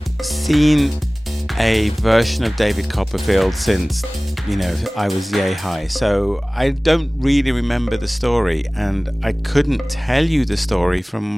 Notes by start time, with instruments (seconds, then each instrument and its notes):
0.06 kick, closed hi-hat, shaker
0.19 cross-stick, closed hi-hat, shaker
0.30 analog synth bass D2, open hi-hat, shaker
0.44 snare, closed hi-hat, shaker
0.53 kick, snare, clap, closed hi-hat, shaker
0.68 closed hi-hat, shaker
0.78 analog synth bass D2, open hi-hat, shaker
0.91 closed hi-hat, shaker
1.02 kick, closed hi-hat, shaker
1.16 closed hi-hat, shaker
1.26 analog synth bass D2, open hi-hat, shaker
1.40 closed hi-hat, shaker
1.50 analog synth bass D2, kick, snare, clap, closed hi-hat, shaker
1.64 closed hi-hat, shaker
1.73 analog synth bass D2, open hi-hat, shaker
1.87 snare, closed hi-hat, shaker
1.98 kick, closed hi-hat, shaker
2.11 cross-stick, closed hi-hat, shaker
2.22 analog synth bass D2, open hi-hat, shaker
2.35 closed hi-hat, shaker
2.46 kick, snare, clap, closed hi-hat, shaker
2.59 closed hi-hat, shaker
2.69 analog synth bass D2, open hi-hat, shaker
2.83 closed hi-hat, shaker
2.94 kick, closed hi-hat, shaker
3.07 closed hi-hat, shaker
3.18 analog synth bass D2, snare, open hi-hat, shaker
3.31 snare, closed hi-hat, shaker
3.36 snare, shaker
3.42 analog synth bass D2, kick, clap, closed hi-hat, shaker
3.55 closed hi-hat, shaker
3.65 analog synth bass D2, snare, open hi-hat, shaker
3.79 closed hi-hat, shaker
3.90 kick, closed hi-hat, shaker
4.03 cross-stick, snare, closed hi-hat, open hi-hat, shaker
4.14 analog synth bass D2, closed hi-hat, open hi-hat, shaker
4.27 closed hi-hat, shaker
4.38 kick, snare, clap, closed hi-hat, shaker
4.51 closed hi-hat, shaker
4.62 analog synth bass D2, open hi-hat, shaker
4.75 closed hi-hat, shaker
4.86 cross-stick, closed hi-hat, shaker
4.99 closed hi-hat, shaker
5.10 snare, open hi-hat, shaker
5.23 closed hi-hat, shaker
5.34 clap, closed hi-hat, shaker
5.47 closed hi-hat, shaker
5.58 open hi-hat, shaker
5.71 snare, closed hi-hat, shaker
5.82 analog synth bass A1
5.95 cross-stick
7.87 cross-stick
9.79 cross-stick